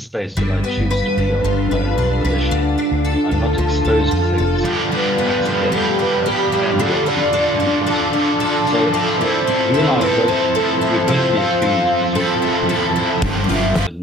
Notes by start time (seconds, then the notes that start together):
0.37 G1 G2 G3 D4 A4 B4 F5
0.64 B3
0.77 G1
0.91 B4
1.17 G1 D4
1.44 G1 F3
1.71 G1 B4
1.97 B1 D4
2.24 C2 B4
2.51 D2 D3 F4 A5
2.78 D4
2.91 D2
3.05 A4
3.31 D2 F4
3.58 D2 F3
3.85 D2 A4
4.11 F2 F4
4.38 F1 A4
4.64 G2 D3 F3 B3 D4 G4 D5 F5 B5
4.91 F3 B3 D4 F4 G4
4.95 B4
5.18 B3
5.46 F4
5.69 F3 B3 G4
5.75 D4 G4 A4
5.99 F4 B4
6.26 G4
6.52 F4 G4
6.78 D3 F3 D4 F4 A4 A5 D6
7.05 F4 A4 D5
7.09 D4
7.33 D4
7.60 F4
7.84 F3 D4 A4
7.90 F4 A4
8.13 F4
8.40 A4
8.67 F4
8.93 F3 C4 E4 A4 C5 C6
9.19 E4 A4 C5
9.23 C4
9.47 C4
9.74 E4
9.98 F3 C4 A4
10.03 E4 A4 B4
10.28 E4 C5
10.55 A4
10.81 E4 A4
11.07 F3 C4 E4 A4 C5
11.33 A4 F5
11.38 C4
11.62 C4
12.12 F3 C4 A4
12.19 E4 A4
12.42 E4
12.69 A4
12.96 E4
13.21 G1 G2 D3 F3 B3 F4 G4 D5 G5 B5, kick, closed hi-hat
13.48 G1 F3 B3 F4 G4 E5, closed hi-hat
13.75 G1 B3 F5, snare, closed hi-hat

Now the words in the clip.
space that I choose to be on of my own volition. I'm not exposed to things accidentally, right? I can block people, I can filter them. So so you and I are both we'd both be accused, presumably, of being woke, you, you more than